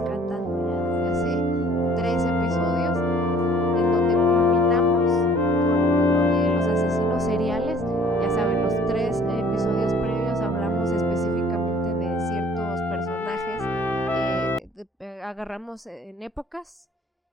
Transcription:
Already playing: E2 C3 C5 D5
0.10 G3
0.46 F2 D3 F3 A4 F5
1.24 D4
1.63 C3 C4 A4 F5
2.05 F3 A#4
2.48 E3 C5
2.94 D3 F4 A#4 D5
3.37 D5
3.74 C5
4.15 C3 D5
4.54 A#2 D5
4.95 D3 A#4
5.35 F2 F3 D4 A4 C5
5.76 A2 G4
6.16 A#2 F4
6.56 C3 A3 A4
7.37 C4
7.79 A#1 D3 A#3 G4 D5
8.64 A3
9.08 C2 E3 G3 G4 E5
9.55 A4
10.03 A#4
10.51 F2 F3 A4 F5
12.04 G5
12.55 F5
13.06 A4
13.56 C2 C4 E4 G4
14.08 E5

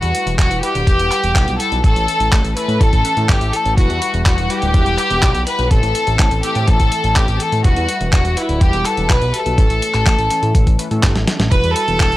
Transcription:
Already playing: G3 E4 F#4 B4
0.02 E2, closed hi-hat
0.15 closed hi-hat
0.26 E1, closed hi-hat
0.38 E1 F#4, kick, clap, closed hi-hat
0.51 E1, closed hi-hat
0.63 G3 E4 G4 B4 F#5, closed hi-hat
0.75 D1, closed hi-hat
0.87 E1, kick, closed hi-hat
0.99 E1, closed hi-hat
1.11 clap, closed hi-hat
1.24 E1, closed hi-hat
1.35 B1, kick, clap, closed hi-hat
1.48 B1, closed hi-hat
1.59 A4, closed hi-hat
1.72 B1, closed hi-hat
1.84 A1 E3 A3 C#4 A4, kick, closed hi-hat
1.96 A1, closed hi-hat
2.08 closed hi-hat
2.20 A1, closed hi-hat
2.32 A1, kick, clap, closed hi-hat
2.44 A1, closed hi-hat
2.56 E3 A3 C#4 A4 B4, closed hi-hat
2.68 A2, closed hi-hat
2.80 A1 A4, kick, closed hi-hat
2.93 A1, kick, closed hi-hat
3.05 E3 A3 C#4 B4, closed hi-hat
3.17 A2 E3 A3 C#4 A4, closed hi-hat
3.28 G1 G4, kick, clap, closed hi-hat
3.41 A1, closed hi-hat
3.53 A4, closed hi-hat
3.65 A1, closed hi-hat
3.77 E1 G3 E4 F#4 B4, kick, closed hi-hat
3.90 E2, closed hi-hat
4.02 closed hi-hat
4.14 E1, closed hi-hat
4.25 E1 F#4, kick, clap, closed hi-hat
4.38 E1, closed hi-hat
4.49 G3 E4 G4 B4 F#5, closed hi-hat
4.62 D1, closed hi-hat
4.74 E1, kick, closed hi-hat
4.86 E1, closed hi-hat
4.98 clap, closed hi-hat
5.11 E1, closed hi-hat
5.23 B1, kick, clap, closed hi-hat
5.35 B1, closed hi-hat
5.46 B4, closed hi-hat
5.59 B1, closed hi-hat
5.71 A1 E3 A3 C4 A4, kick, closed hi-hat
5.83 A1, closed hi-hat
5.95 closed hi-hat
6.07 A1, closed hi-hat
6.19 A1, kick, clap, closed hi-hat
6.31 A1, closed hi-hat
6.43 E3 A3 C4 G4 A4, closed hi-hat
6.55 A2, closed hi-hat
6.67 A1 A4, kick, closed hi-hat
6.80 A1, kick, closed hi-hat
6.92 closed hi-hat
7.04 A1, closed hi-hat
7.16 A1 G4, kick, clap, closed hi-hat
7.28 A1, closed hi-hat
7.40 A4, closed hi-hat
7.52 A2, closed hi-hat
7.64 E1 G3 E4 F#4 B4, kick, closed hi-hat
7.76 E2, closed hi-hat
7.89 closed hi-hat
8.01 E1, closed hi-hat
8.12 E1 F#4, kick, clap, closed hi-hat
8.25 E1, closed hi-hat
8.37 G3 E4 F#4 B4, closed hi-hat
8.49 D1, closed hi-hat
8.61 E1 G4, kick, closed hi-hat
8.73 E1, closed hi-hat
8.85 A4, clap, closed hi-hat
8.97 E1, closed hi-hat
9.10 B1 B4, kick, clap, closed hi-hat
9.22 B1, closed hi-hat
9.34 A4, closed hi-hat
9.46 B1, closed hi-hat
9.58 A1 E3 A3 C#4 A4, kick, closed hi-hat
9.70 A1, closed hi-hat
9.82 closed hi-hat
9.94 A1, clap, closed hi-hat
10.06 A1, kick, clap, closed hi-hat
10.19 A1, closed hi-hat
10.30 E3 A3 C#4 A4, closed hi-hat
10.43 A2, closed hi-hat
10.55 A1, kick, closed hi-hat
10.67 A1, kick, closed hi-hat
10.79 E3 A3 C#4 B4, closed hi-hat
10.91 A2 E3 A3 C#4 A4, closed hi-hat
11.03 G1, kick, snare, clap, closed hi-hat
11.15 A1, snare, closed hi-hat
11.27 snare, closed hi-hat
11.39 A1, snare, closed hi-hat
11.51 E1 G3 E4 F#4 B4, kick, closed hi-hat
11.64 E2, closed hi-hat
11.76 A4, closed hi-hat
11.88 E1, closed hi-hat
12.00 E1, kick, clap, closed hi-hat
12.12 E1, closed hi-hat

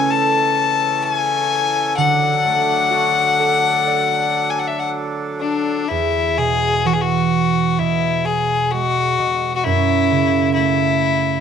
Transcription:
Already playing: C#3 E3 A3 C#4 E4 A4 G#5
0.10 A4 A5
1.03 A5
1.14 G#5
1.96 D3 F#3 D4 F#5
2.45 A3
2.91 F#4
3.40 A4
3.87 D5
4.50 G#5
4.59 F#5
4.68 E5
4.79 F#5
5.40 D4
5.89 E2 E4
6.38 B2 G#4
6.85 E3 F#4
6.93 G#4
7.01 F#4
7.79 B2 E4
8.25 G#4
8.71 G#3 F#4
9.19 B2
9.56 F#4
9.65 F#2 E4
10.11 C#3
10.53 A3 E4

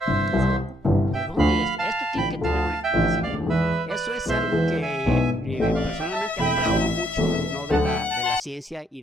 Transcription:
Already playing: C5 E5
0.07 G1 G2 C3 E3 G3 E4
0.32 C2 C3 E3 G3 E4
0.85 G1 G2 C3 E3 G3 E4
1.14 E5 G5
1.37 D2 D3 F3 A3 F4 F5 B5
1.79 F5 A5
2.15 A1 A2 D3 F3 A3 F4 G5 B5
2.41 D2 D3 F3 A3 F4 F5 A5
2.84 E5 G5
2.93 A1 A2 D3 F3 A3 F4
3.21 D2 D5 F5
3.26 C#2
3.33 D2
3.40 D#2
3.46 E2 E3 G#3 B3 G#4 B4 E5
3.90 B4 D5
4.26 B1 B2 E3 G#3 B3 G#4 C5 E5
4.52 E2 E3 G#3 B3 G#4
4.82 E5 G#5
5.05 B1 B2 E3 G#3 B3 G#4
5.32 G1
5.40 F#1
5.46 G1
5.53 G#1
5.58 A1 A2 E3 A3 C4 A4 E5 G5
5.63 E5
5.75 D5 F5
6.00 E5 G5
6.13 E5 A5
6.39 E1 E2 E3 A3 C4 A4 G5 B5
6.65 A1 A2 E3 A3 C4 A4
7.18 E1 E2 E3 A3 C4 A4
7.70 D2 D3 F#3 A3 D4 A4 F#5 A5
7.85 E5 G5
8.11 F#5 A5
8.23 A5 C6

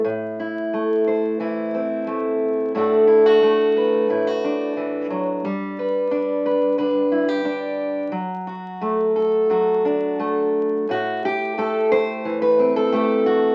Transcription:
0.04 A2
0.40 E4
0.73 A3
1.07 C5
1.40 E3 E4
1.75 C4
2.07 A3
2.75 A2 A3 D4 F#4 A4
3.07 E4
3.26 F#4
3.42 A3
3.77 B4
4.10 A2 E4
4.27 F#4
4.44 D4
4.77 E3
5.10 F#3
5.45 G3
5.79 B4
6.11 D4
6.46 B4
6.78 D3 B4
7.12 E4
7.28 G4
7.45 D4
8.12 F#3
8.47 F#4
8.81 A3
9.16 A4
9.50 F#3 F#4
9.85 D4
10.19 A3
10.89 A2 F#4
11.25 G4
11.58 A3 A4
11.92 C5
12.25 E3
12.42 B4
12.59 C4
12.76 A4
12.92 A3 G4
13.26 F#4

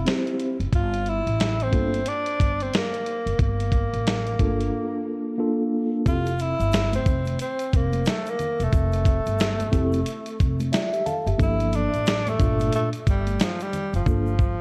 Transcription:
0.06 C4 E4 G4 C5, snare, closed hi-hat
0.27 closed hi-hat
0.40 closed hi-hat
0.60 F#1, closed hi-hat
0.73 G1 F4, kick, closed hi-hat
0.94 closed hi-hat
1.06 E4, closed hi-hat
1.27 A1, closed hi-hat
1.40 snare, closed hi-hat
1.60 C4, closed hi-hat
1.71 G1 A#3 D4 F4 A4, kick, closed hi-hat
1.94 closed hi-hat
2.06 D4, closed hi-hat
2.26 closed hi-hat
2.40 G1, kick, closed hi-hat
2.60 C4, closed hi-hat
2.74 A#3, snare, closed hi-hat
2.94 closed hi-hat
3.06 closed hi-hat
3.26 F#1, closed hi-hat
3.39 G1 A#3, kick, closed hi-hat
3.60 closed hi-hat
3.72 kick, closed hi-hat
3.93 A1, closed hi-hat
4.07 snare, closed hi-hat
4.27 closed hi-hat
4.39 G1 A3 D4 F4 A4, kick, closed hi-hat
4.45 A#3
4.61 closed hi-hat
5.38 A#3 D4 F4 A4
6.06 F1 C4 E4 F4 G4 A4, kick, closed hi-hat, shaker
6.26 closed hi-hat, shaker
6.39 E4, closed hi-hat, shaker
6.60 G1, closed hi-hat, shaker
6.72 snare, closed hi-hat, shaker
6.93 C4, closed hi-hat, high conga, shaker
7.06 F1, kick, closed hi-hat, low conga, shaker
7.25 closed hi-hat, high conga, shaker
7.39 C4, closed hi-hat, shaker
7.59 closed hi-hat, shaker
7.73 F1 A#3, kick, closed hi-hat, shaker
7.93 closed hi-hat, high conga, shaker
8.05 A3, snare, closed hi-hat, shaker
8.26 A#3, closed hi-hat, shaker
8.39 closed hi-hat, low conga, shaker
8.60 E1 A3, closed hi-hat, shaker
8.73 F1, kick, closed hi-hat, shaker
8.92 closed hi-hat, shaker
9.05 kick, closed hi-hat, shaker
9.26 G1, closed hi-hat, shaker
9.39 snare, closed hi-hat, shaker
9.60 closed hi-hat, high conga, shaker
9.72 F1 C4 E4 G4 A4, kick, closed hi-hat, low conga, shaker
9.92 closed hi-hat, high conga, shaker
10.06 closed hi-hat, shaker
10.26 closed hi-hat, shaker
10.40 F1, kick, closed hi-hat, shaker
10.60 closed hi-hat, high conga, shaker
10.72 F4 D5 E5, snare, closed hi-hat, shaker
10.93 G4 E5, closed hi-hat, shaker
11.06 A4 F5 A5, closed hi-hat, low conga, shaker
11.26 F#1 G4 E5, closed hi-hat, shaker
11.38 G1 F3 A#3 D4 A4, kick, closed hi-hat, shaker
11.42 E4
11.60 closed hi-hat, shaker
11.72 D4, closed hi-hat, shaker
11.94 A1, closed hi-hat, shaker
12.06 snare, closed hi-hat, shaker
12.27 A3, closed hi-hat, high conga, shaker
12.38 G1 A#2 D4 F4 A4, kick, closed hi-hat, low conga, shaker
12.60 closed hi-hat, high conga, shaker
12.72 A3, closed hi-hat, shaker
12.93 closed hi-hat, shaker
13.07 G1 G3, kick, closed hi-hat, shaker
13.27 closed hi-hat, high conga, shaker
13.40 F3, snare, closed hi-hat, shaker
13.60 G3, closed hi-hat, shaker
13.73 closed hi-hat, low conga, shaker
13.93 F#1 F3, closed hi-hat, shaker
14.06 G1 A#3 D4 F4 A4, kick, shaker
14.26 shaker
14.39 kick, shaker

